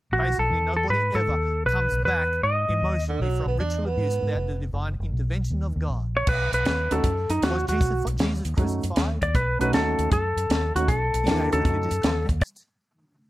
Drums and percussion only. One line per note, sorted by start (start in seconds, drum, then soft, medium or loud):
6.27 kick loud
6.27 crash medium
6.53 closed hi-hat medium
6.65 snare medium
6.65 closed hi-hat medium
6.91 closed hi-hat medium
7.04 kick loud
7.04 closed hi-hat medium
7.30 closed hi-hat medium
7.42 snare loud
7.42 closed hi-hat medium
7.68 closed hi-hat medium
7.81 kick loud
7.81 closed hi-hat medium
8.07 closed hi-hat medium
8.19 snare medium
8.19 closed hi-hat medium
8.45 closed hi-hat medium
8.58 kick loud
8.58 closed hi-hat medium
8.83 closed hi-hat medium
8.96 snare medium
8.96 closed hi-hat medium
9.22 kick medium
9.22 closed hi-hat medium
9.35 kick loud
9.35 closed hi-hat medium
9.61 closed hi-hat medium
9.73 snare medium
9.73 closed hi-hat medium
9.99 closed hi-hat medium
10.12 kick loud
10.12 closed hi-hat medium
10.38 closed hi-hat medium
10.50 snare medium
10.50 closed hi-hat medium
10.76 closed hi-hat medium
10.88 kick loud
10.88 closed hi-hat medium
11.14 closed hi-hat medium
11.27 snare medium
11.27 closed hi-hat medium
11.52 closed hi-hat medium
11.65 kick medium
11.65 closed hi-hat medium
11.91 closed hi-hat medium
12.03 snare loud
12.03 closed hi-hat medium
12.29 kick medium
12.29 closed hi-hat soft